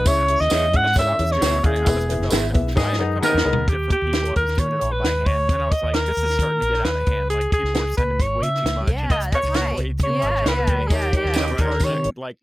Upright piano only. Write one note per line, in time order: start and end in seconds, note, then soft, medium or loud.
0.04 0.70 C#3 medium
0.04 0.20 C#4 medium
0.04 0.20 E4 loud
0.04 0.21 G#4 medium
0.04 0.21 C#5 medium
0.04 0.21 E5 loud
0.27 0.43 C#4 medium
0.27 0.43 E4 medium
0.27 0.43 G#4 medium
0.27 0.44 C#5 medium
0.27 0.44 E5 medium
0.49 0.65 C#4 medium
0.49 0.66 E4 medium
0.49 0.66 G#4 medium
0.49 0.66 C#5 medium
0.49 0.66 E5 loud
0.71 0.88 C#4 medium
0.71 0.88 E4 medium
0.71 0.88 G#4 medium
0.71 0.88 C#5 medium
0.71 0.89 E5 medium
0.95 1.11 C#4 medium
0.95 1.11 E4 medium
0.95 1.11 G#4 medium
0.95 1.11 C#5 medium
0.95 1.12 E5 loud
1.17 1.33 C#4 medium
1.17 1.34 E4 medium
1.17 1.34 G#4 medium
1.17 1.34 C#5 medium
1.17 1.34 E5 medium
1.40 1.56 C#4 medium
1.40 1.57 E4 medium
1.40 1.57 G#4 medium
1.40 1.57 C#5 medium
1.40 1.57 E5 medium
1.63 1.79 C#4 medium
1.63 1.79 E4 medium
1.63 1.79 G#4 medium
1.63 1.79 C#5 medium
1.63 1.80 E5 medium
1.85 2.50 E3 medium
1.85 2.01 B3 medium
1.85 2.01 E4 medium
1.85 2.01 G#4 medium
1.85 2.02 B4 loud
1.85 2.02 E5 loud
2.07 2.23 B3 medium
2.07 2.24 E4 medium
2.07 2.24 G#4 medium
2.07 2.25 B4 medium
2.07 2.25 E5 medium
2.29 2.46 B3 loud
2.29 2.46 E4 loud
2.29 2.47 G#4 medium
2.29 2.47 B4 medium
2.29 2.47 E5 loud
2.52 2.69 B3 medium
2.52 2.69 E4 medium
2.52 2.69 G#4 medium
2.52 2.69 B4 medium
2.52 2.70 E5 loud
2.75 3.41 G#2 medium
2.75 2.92 D#4 loud
2.75 2.92 G#4 medium
2.75 2.92 A#4 medium
2.75 2.92 B4 loud
2.75 2.92 D#5 loud
2.97 3.14 D#4 medium
2.97 3.14 G#4 medium
2.97 3.14 A#4 medium
2.97 3.15 B4 medium
2.97 3.15 D#5 medium
2.97 3.20 F#5 medium
3.20 3.37 D#4 loud
3.20 3.37 G#4 medium
3.20 3.37 A#4 medium
3.20 3.37 B4 medium
3.20 3.38 D#5 loud
3.20 3.43 G#5 medium
3.44 3.60 D#4 medium
3.44 3.60 G#4 medium
3.44 3.60 A#4 medium
3.44 3.60 B4 medium
3.44 3.61 D#5 loud
3.44 3.66 B5 medium
10.90 11.55 D#3 medium
10.90 11.05 D#4 loud
10.90 11.06 G4 medium
10.90 11.06 A#4 medium
10.90 11.06 C#5 loud
11.12 11.28 D#4 medium
11.12 11.29 G4 medium
11.12 11.29 A#4 medium
11.12 11.29 C#5 medium
11.36 11.51 D#4 medium
11.36 11.51 G4 medium
11.36 11.51 A#4 medium
11.36 11.52 C#5 medium
11.58 11.74 D#4 medium
11.58 11.74 G4 medium
11.58 11.74 A#4 medium
11.58 11.75 C#5 medium
11.81 11.96 D#4 medium
11.81 11.97 G4 medium
11.81 11.97 A#4 medium
11.81 11.97 C#5 medium
12.02 12.11 D#4 medium
12.02 12.11 G4 medium
12.02 12.11 A#4 medium
12.02 12.11 C#5 medium